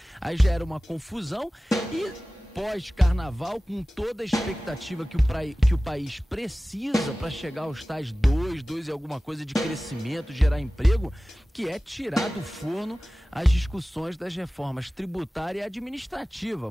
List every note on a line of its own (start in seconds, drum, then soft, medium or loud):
0.40 kick medium
0.40 closed hi-hat medium
0.83 closed hi-hat soft
1.26 closed hi-hat soft
1.71 snare medium
1.71 closed hi-hat medium
2.15 closed hi-hat soft
2.57 closed hi-hat soft
3.01 kick medium
3.01 closed hi-hat medium
3.45 closed hi-hat soft
3.88 closed hi-hat soft
4.33 snare medium
4.33 closed hi-hat medium
4.76 closed hi-hat soft
5.19 kick medium
5.19 closed hi-hat soft
5.62 kick medium
5.62 closed hi-hat medium
6.06 closed hi-hat soft
6.50 closed hi-hat soft
6.94 snare medium
6.94 closed hi-hat medium
7.37 closed hi-hat soft
7.80 closed hi-hat soft
8.24 kick loud
8.24 closed hi-hat medium
8.67 closed hi-hat soft
9.11 closed hi-hat soft
9.55 snare medium
9.55 closed hi-hat medium
9.99 closed hi-hat soft
10.41 kick medium
10.41 closed hi-hat soft
10.84 kick medium
10.84 closed hi-hat medium
11.29 closed hi-hat soft
11.72 closed hi-hat soft
12.16 snare medium
12.16 closed hi-hat medium
12.59 closed hi-hat soft
13.02 closed hi-hat soft
13.46 kick medium
13.46 closed hi-hat medium